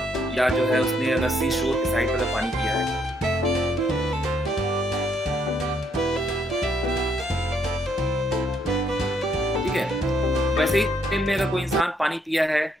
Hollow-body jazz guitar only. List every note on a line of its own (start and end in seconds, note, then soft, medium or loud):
0.51 0.70 E4 medium
0.72 1.05 E4 medium
1.06 1.18 E4 medium
1.18 1.38 C4 medium
1.40 1.72 E4 medium
1.74 2.08 E4 medium
2.08 2.19 G4 medium
2.20 2.42 A4 medium
2.42 2.53 B4 medium
2.54 3.05 C5 medium
3.22 3.42 A4 medium
3.43 3.75 F4 medium
3.78 3.91 E4 medium
3.91 4.13 D4 medium
4.13 4.25 C4 medium
4.25 4.46 F4 medium
4.46 5.78 G4 medium
5.96 6.17 E4 medium
6.17 6.50 G4 medium
6.51 6.64 F4 medium
6.64 6.84 G4 medium
6.86 7.19 G4 medium
7.19 7.54 A4 medium
7.54 7.87 F4 medium
7.87 8.54 E4 medium
8.67 8.86 D4 medium
8.89 9.20 D4 medium
9.23 9.56 G4 medium
9.56 9.90 D4 medium
9.91 10.02 D4 medium
10.03 11.00 E4 medium
11.74 11.81 G4 medium